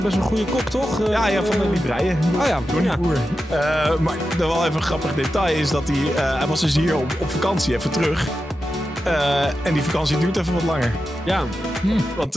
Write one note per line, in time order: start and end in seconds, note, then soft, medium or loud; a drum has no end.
0.00 0.11 A1 loud
0.00 0.10 A3 medium
0.00 3.81 A3 medium
0.00 0.10 B3 medium
0.00 3.81 D4 medium
0.00 0.10 E4 medium
0.00 0.10 B4 medium
0.00 0.10 F#5 medium
0.00 closed hi-hat soft
0.00 noise sweep medium
0.13 0.46 B1 loud
0.13 0.21 D3 medium
0.13 0.21 A3 medium
0.13 0.45 A3 loud
0.13 0.45 B3 medium
0.13 3.82 B3 medium
0.13 0.22 B3 medium
0.13 0.45 D4 medium
0.13 0.45 F#4 medium
0.13 0.22 F#4 medium
0.13 0.45 B4 loud
0.13 kick loud
0.13 closed hi-hat medium
0.25 closed hi-hat soft
0.36 open hi-hat loud
0.47 0.81 B1 loud
0.47 0.56 D3 medium
0.47 0.56 A3 medium
0.47 0.80 A3 loud
0.47 0.80 B3 medium
0.47 0.56 B3 medium
0.47 0.80 D4 medium
0.47 0.80 F#4 medium
0.47 0.57 F#4 medium
0.47 0.80 B4 loud
0.47 closed hi-hat soft
0.59 kick loud
0.59 clap loud
0.59 closed hi-hat medium
0.71 closed hi-hat soft
0.82 1.16 B1 loud
0.82 0.96 D3 loud
0.82 0.96 A3 loud
0.82 0.95 A3 loud
0.82 0.95 B3 medium
0.82 0.96 B3 medium
0.82 0.95 D4 medium
0.82 0.95 F#4 medium
0.82 0.96 F#4 loud
0.82 0.95 B4 loud
0.82 open hi-hat loud
0.95 closed hi-hat soft
1.06 kick loud
1.06 closed hi-hat medium
1.17 1.50 B1 loud
1.17 1.26 D3 medium
1.17 1.26 A3 medium
1.17 1.50 A3 medium
1.17 1.50 B3 medium
1.17 1.26 B3 medium
1.17 1.50 D4 medium
1.17 1.50 F#4 medium
1.17 1.26 F#4 medium
1.17 1.50 D5 medium
1.17 closed hi-hat soft
1.29 1.37 D3 medium
1.29 1.38 A3 medium
1.29 1.38 B3 medium
1.29 1.38 F#4 loud
1.29 open hi-hat loud
1.41 closed hi-hat soft
1.53 1.97 B1 loud
1.53 1.96 A3 medium
1.53 1.96 B3 medium
1.53 1.96 D4 medium
1.53 1.96 F#4 medium
1.53 1.96 C#5 loud
1.53 kick loud
1.53 clap loud
1.53 closed hi-hat medium
1.64 1.72 D3 loud
1.64 1.73 A3 medium
1.64 1.73 B3 loud
1.64 1.73 F#4 loud
1.64 closed hi-hat soft
1.76 open hi-hat loud
1.88 closed hi-hat soft
1.99 2.32 B1 loud
1.99 2.07 D3 medium
1.99 2.07 A3 medium
1.99 2.31 A3 loud
1.99 2.31 B3 medium
1.99 2.08 B3 medium
1.99 2.31 D4 medium
1.99 2.31 F#4 medium
1.99 2.08 F#4 medium
1.99 2.31 B4 loud
1.99 kick loud
1.99 closed hi-hat medium
2.11 closed hi-hat soft
2.23 open hi-hat loud
2.33 2.67 B1 loud
2.33 2.42 D3 medium
2.33 2.42 A3 medium
2.33 2.66 A3 loud
2.33 2.66 B3 medium
2.33 2.42 B3 medium
2.33 2.66 D4 medium
2.33 2.66 F#4 medium
2.33 2.43 F#4 medium
2.33 2.66 B4 loud
2.33 closed hi-hat soft
2.46 kick loud
2.46 clap loud
2.46 closed hi-hat medium
2.57 open hi-hat medium
2.68 3.02 B1 loud
2.68 2.82 D3 loud
2.68 2.82 A3 medium
2.68 2.81 A3 loud
2.68 2.81 B3 medium
2.68 2.82 B3 medium
2.68 2.81 D4 medium
2.68 2.81 F#4 medium
2.68 2.83 F#4 loud
2.68 2.81 B4 loud
2.68 open hi-hat loud
2.81 closed hi-hat soft
2.92 kick loud
2.92 closed hi-hat medium
3.03 3.36 B1 loud
3.03 3.12 D3 medium
3.03 3.12 A3 medium
3.03 3.36 A3 medium
3.03 3.36 B3 medium
3.03 3.12 B3 medium
3.03 3.36 D4 medium
3.03 3.36 F#4 medium
3.03 3.12 F#4 medium
3.03 3.36 D5 medium
3.03 closed hi-hat soft
3.15 3.23 D3 loud
3.15 3.24 A3 medium
3.15 3.24 B3 medium
3.15 3.24 F#4 loud
3.15 open hi-hat loud
3.27 closed hi-hat soft
3.39 3.83 B1 loud
3.39 3.82 A3 medium
3.39 3.82 B3 medium
3.39 3.82 D4 medium
3.39 3.82 F#4 medium
3.39 3.82 C#5 loud
3.39 kick loud
3.39 clap loud
3.39 closed hi-hat medium
3.50 3.58 D3 loud
3.50 3.59 A3 medium
3.50 3.59 B3 medium
3.50 3.59 F#4 medium
3.50 closed hi-hat soft
3.62 open hi-hat loud
3.74 closed hi-hat soft
3.84 4.18 E2 loud
3.84 3.93 E3 medium
3.84 4.17 G3 loud
3.84 7.54 G3 medium
3.84 3.93 G3 medium
3.84 4.17 B3 medium
3.84 3.94 B3 medium
3.84 4.17 E4 medium
3.84 7.54 E4 medium
3.84 4.17 F#4 medium
3.84 7.54 F#4 medium
3.84 3.94 F#4 medium
3.84 4.17 B4 loud
3.84 kick loud
3.84 closed hi-hat medium
3.97 closed hi-hat soft
4.08 open hi-hat loud
4.19 4.53 E2 loud
4.19 4.28 E3 medium
4.19 4.28 G3 medium
4.19 4.52 G3 loud
4.19 4.28 B3 medium
4.19 4.52 B3 medium
4.19 4.52 E4 medium
4.19 4.52 F#4 medium
4.19 4.29 F#4 medium
4.19 4.52 B4 loud
4.19 closed hi-hat soft
4.32 kick loud
4.32 clap loud
4.32 closed hi-hat medium
4.43 closed hi-hat soft
4.54 4.88 E2 loud
4.54 4.68 E3 loud
4.54 4.68 G3 medium
4.54 4.67 G3 loud
4.54 4.67 B3 medium
4.54 4.68 B3 medium
4.54 4.67 E4 medium
4.54 4.67 F#4 medium
4.54 4.69 F#4 loud
4.54 4.67 B4 loud
4.54 open hi-hat loud
4.67 closed hi-hat soft
4.78 kick loud
4.78 closed hi-hat medium
4.89 5.22 E2 loud
4.89 4.98 E3 medium
4.89 4.98 G3 medium
4.89 5.22 G3 medium
4.89 5.22 B3 medium
4.89 4.98 B3 medium
4.89 5.22 E4 medium
4.89 5.22 F#4 medium
4.89 4.98 F#4 medium
4.89 5.22 D5 medium
4.89 closed hi-hat soft
5.01 5.09 E3 loud
5.01 5.10 G3 medium
5.01 5.10 B3 medium
5.01 5.10 F#4 loud
5.01 open hi-hat loud
5.13 closed hi-hat soft
5.25 5.69 E2 loud
5.25 5.69 G3 medium
5.25 5.69 B3 medium
5.25 5.69 E4 medium
5.25 5.69 F#4 medium
5.25 5.69 C#5 medium
5.25 kick loud
5.25 clap loud
5.25 closed hi-hat medium
5.36 5.44 E3 loud
5.36 5.45 G3 loud
5.36 5.45 B3 medium
5.36 5.45 F#4 medium
5.36 closed hi-hat soft
5.48 open hi-hat loud
5.60 closed hi-hat soft
5.71 6.04 E2 loud
5.71 5.79 E3 medium
5.71 6.03 G3 loud
5.71 5.79 G3 medium
5.71 6.03 B3 medium
5.71 5.80 B3 medium
5.71 6.03 E4 medium
5.71 6.03 F#4 medium
5.71 5.80 F#4 medium
5.71 6.03 B4 loud
5.71 kick loud
5.71 closed hi-hat medium
5.83 closed hi-hat soft
5.95 open hi-hat loud
6.06 6.39 E2 loud
6.06 6.14 E3 medium
6.06 6.38 G3 loud
6.06 6.14 G3 medium
6.06 6.38 B3 medium
6.06 6.15 B3 medium
6.06 6.38 E4 medium
6.06 6.38 F#4 medium
6.06 6.15 F#4 medium
6.06 6.38 B4 loud
6.06 closed hi-hat soft
6.18 kick loud
6.18 clap loud
6.18 closed hi-hat medium
6.29 open hi-hat medium
6.40 6.74 E2 medium
6.40 6.54 E3 loud
6.40 6.53 G3 loud
6.40 6.54 G3 medium
6.40 6.53 B3 medium
6.40 6.54 B3 medium
6.40 6.53 E4 medium
6.40 6.53 F#4 medium
6.40 6.55 F#4 loud
6.40 6.53 B4 loud
6.40 open hi-hat loud
6.53 closed hi-hat soft
6.64 kick loud
6.64 closed hi-hat medium
6.75 6.85 E2 loud
6.75 6.84 E3 medium
6.75 6.84 G3 medium
6.75 6.85 G3 medium
6.75 6.85 B3 medium
6.75 6.84 B3 medium
6.75 6.85 E4 medium
6.75 6.85 F#4 medium
6.75 6.84 F#4 medium
6.75 6.85 D5 medium
6.75 closed hi-hat soft
6.87 7.20 E2 loud
6.87 6.96 E3 loud
6.87 6.96 G3 medium
6.87 6.99 G3 medium
6.87 6.99 B3 medium
6.87 6.96 B3 medium
6.87 6.99 E4 medium
6.87 6.99 F#4 medium
6.87 6.96 F#4 loud
6.87 6.99 C#5 loud
6.87 open hi-hat loud
6.99 closed hi-hat soft
7.11 kick loud
7.11 clap loud
7.11 closed hi-hat medium
7.22 7.32 E2 loud
7.22 7.30 E3 loud
7.22 7.31 G3 medium
7.22 7.31 B3 medium
7.22 7.31 E4 medium
7.22 7.31 F#4 medium
7.22 7.31 F#4 loud
7.22 7.31 A4 loud
7.22 closed hi-hat soft
7.34 7.55 E2 loud
7.34 7.55 G3 medium
7.34 7.55 B3 medium
7.34 7.55 E4 medium
7.34 7.55 F#4 medium
7.34 7.55 A4 medium
7.34 open hi-hat loud
7.46 closed hi-hat soft
7.57 7.90 D2 medium
7.57 7.65 D3 medium
7.57 11.26 D3 medium
7.57 7.66 F#3 medium
7.57 7.89 F#3 loud
7.57 7.89 A3 medium
7.57 9.42 A3 medium
7.57 7.66 A3 medium
7.57 7.89 D4 medium
7.57 11.26 F#4 medium
7.57 7.66 F#4 medium
7.57 7.89 A4 medium
7.57 7.89 D5 loud
7.57 kick loud
7.57 closed hi-hat medium
7.69 closed hi-hat soft
7.81 open hi-hat loud
7.92 8.25 D2 loud
7.92 8.00 D3 medium
7.92 8.24 F#3 loud
7.92 8.00 F#3 medium
7.92 8.24 A3 medium
7.92 8.01 A3 medium
7.92 8.24 D4 medium
7.92 8.01 F#4 medium
7.92 8.24 A4 medium
7.92 8.24 D5 loud
7.92 closed hi-hat soft
8.04 kick loud
8.04 clap loud
8.04 closed hi-hat medium
8.16 closed hi-hat soft
8.27 8.60 D2 loud
8.27 8.40 D3 loud
8.27 8.39 F#3 loud
8.27 8.40 F#3 medium
8.27 8.39 A3 medium
8.27 8.40 A3 medium
8.27 8.39 D4 medium
8.27 8.41 F#4 loud
8.27 8.39 A4 medium
8.27 8.39 D5 loud
8.27 open hi-hat loud
8.39 closed hi-hat soft
8.50 kick loud
8.50 closed hi-hat medium
8.61 8.95 D2 medium
8.61 8.70 D3 medium
8.61 8.70 F#3 medium
8.61 8.94 F#3 medium
8.61 8.94 A3 medium
8.61 8.70 A3 medium
8.61 8.94 D4 medium
8.61 8.71 F#4 medium
8.61 8.94 A4 medium
8.61 8.94 F#5 medium
8.61 closed hi-hat soft
8.73 8.82 D3 medium
8.73 8.82 F#3 medium
8.73 8.82 A3 medium
8.73 8.82 F#4 medium
8.73 open hi-hat loud
8.85 closed hi-hat soft
8.97 9.41 D2 loud
8.97 9.41 F#3 medium
8.97 9.41 A3 medium
8.97 9.41 D4 medium
8.97 9.41 A4 medium
8.97 9.41 E5 medium
8.97 kick loud
8.97 clap loud
8.97 closed hi-hat medium
9.08 9.16 D3 loud
9.08 9.17 F#3 medium
9.08 9.17 A3 medium
9.08 9.17 F#4 loud
9.08 closed hi-hat soft
9.20 open hi-hat loud
9.32 closed hi-hat soft
9.43 9.76 D2 loud
9.43 9.51 D3 medium
9.43 9.75 F#3 loud
9.43 9.52 F#3 medium
9.43 9.52 A3 medium
9.43 9.76 A3 medium
9.43 11.28 B3 medium
9.43 9.75 D4 medium
9.43 9.52 F#4 medium
9.43 9.75 A4 medium
9.43 9.76 D5 loud
9.43 kick loud
9.43 closed hi-hat medium
9.55 closed hi-hat soft
9.67 open hi-hat loud
9.78 10.11 D2 loud
9.78 9.86 D3 medium
9.78 9.86 F#3 medium
9.78 10.10 F#3 loud
9.78 10.10 A3 medium
9.78 9.87 A3 medium
9.78 10.10 D4 medium
9.78 9.87 F#4 medium
9.78 10.10 A4 medium
9.78 10.10 D5 loud
9.78 closed hi-hat soft
9.90 kick loud
9.90 clap loud
9.90 closed hi-hat medium
10.02 open hi-hat medium
10.12 10.46 D2 loud
10.12 10.26 D3 loud
10.12 10.26 F#3 medium
10.12 10.25 F#3 loud
10.12 10.25 A3 medium
10.12 10.26 A3 loud
10.12 10.25 D4 medium
10.12 10.27 F#4 loud
10.12 10.25 A4 medium
10.12 10.25 D5 loud
10.12 open hi-hat loud
10.25 closed hi-hat soft
10.36 kick loud
10.36 closed hi-hat medium
10.47 10.81 D2 loud
10.47 10.56 D3 medium
10.47 10.56 F#3 medium
10.47 10.80 F#3 medium
10.47 10.80 A3 medium
10.47 10.56 A3 medium
10.47 10.80 D4 medium
10.47 10.57 F#4 medium
10.47 10.80 A4 medium
10.47 10.80 F#5 medium
10.47 closed hi-hat soft
10.59 10.68 D3 medium
10.59 10.68 F#3 medium
10.59 10.68 A3 medium
10.59 10.68 F#4 medium
10.59 open hi-hat loud
10.71 closed hi-hat soft
10.83 11.27 D2 loud
10.83 11.27 F#3 medium
10.83 11.27 A3 medium
10.83 11.27 D4 medium
10.83 11.27 A4 medium
10.83 11.27 E5 loud
10.83 kick loud
10.83 clap loud
10.83 closed hi-hat medium
10.94 11.02 D3 loud
10.94 11.03 F#3 medium
10.94 11.03 A3 medium
10.94 11.03 F#4 loud
10.94 closed hi-hat soft
11.06 open hi-hat loud
11.18 closed hi-hat soft
11.29 11.62 A1 loud
11.29 11.37 B2 medium
11.29 11.38 E3 medium
11.29 12.26 A3 medium
11.29 11.62 A3 loud
11.29 11.38 A3 medium
11.29 11.62 B3 medium
11.29 12.26 E4 medium
11.29 11.62 E4 medium
11.29 11.38 E4 medium
11.29 12.26 B4 medium
11.29 11.62 B4 medium
11.29 11.62 E5 loud
11.29 kick loud
11.29 closed hi-hat medium
11.41 closed hi-hat soft
11.53 open hi-hat loud
11.64 11.97 A1 loud
11.64 11.72 B2 medium
11.64 11.73 E3 medium
11.64 11.96 A3 loud
11.64 11.73 A3 medium
11.64 11.96 B3 medium
11.64 11.96 E4 medium
11.64 11.73 E4 medium
11.64 11.96 B4 medium
11.64 11.96 E5 loud
11.64 closed hi-hat soft
11.76 kick loud
11.76 clap loud
11.76 closed hi-hat medium
11.88 closed hi-hat soft
11.99 12.26 A1 loud
11.99 12.12 B2 loud
11.99 12.12 E3 loud
11.99 12.11 A3 loud
11.99 12.13 A3 loud
11.99 12.11 B3 loud
11.99 12.11 E4 medium
11.99 12.13 E4 loud
11.99 12.11 B4 medium
11.99 12.11 E5 loud
11.99 open hi-hat loud
12.11 closed hi-hat soft
12.22 kick loud
12.22 closed hi-hat medium